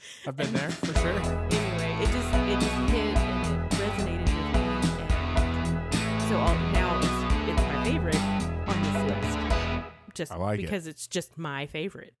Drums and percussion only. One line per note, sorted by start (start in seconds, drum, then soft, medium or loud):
0.42 snare medium
0.55 snare medium
0.69 snare medium
0.83 snare medium
0.96 kick loud
0.96 closed hi-hat loud
1.24 closed hi-hat medium
1.51 snare loud
1.51 closed hi-hat loud
1.51 tambourine loud
1.79 closed hi-hat medium
2.05 kick loud
2.05 closed hi-hat medium
2.33 kick loud
2.33 closed hi-hat medium
2.60 snare loud
2.60 closed hi-hat loud
2.60 tambourine loud
2.88 kick loud
2.88 closed hi-hat medium
3.16 kick loud
3.16 closed hi-hat loud
3.44 closed hi-hat medium
3.71 snare loud
3.71 closed hi-hat loud
3.71 tambourine loud
3.99 closed hi-hat medium
4.27 kick loud
4.27 closed hi-hat medium
4.54 kick medium
4.54 closed hi-hat medium
4.82 snare loud
4.82 closed hi-hat medium
4.82 tambourine loud
5.10 kick loud
5.10 closed hi-hat medium
5.37 kick loud
5.37 closed hi-hat loud
5.65 closed hi-hat medium
5.92 snare loud
5.92 closed hi-hat loud
5.92 tambourine loud
6.20 closed hi-hat medium
6.47 kick loud
6.47 closed hi-hat loud
6.75 kick loud
6.75 closed hi-hat medium
7.02 snare loud
7.02 closed hi-hat loud
7.02 tambourine loud
7.30 kick medium
7.30 closed hi-hat medium
7.58 kick loud
7.58 closed hi-hat loud
7.85 closed hi-hat medium
8.12 snare loud
8.12 closed hi-hat loud
8.12 tambourine loud
8.40 closed hi-hat medium
8.69 snare medium
8.83 snare medium
9.09 high tom medium
9.23 mid tom medium
9.50 kick medium
9.50 crash medium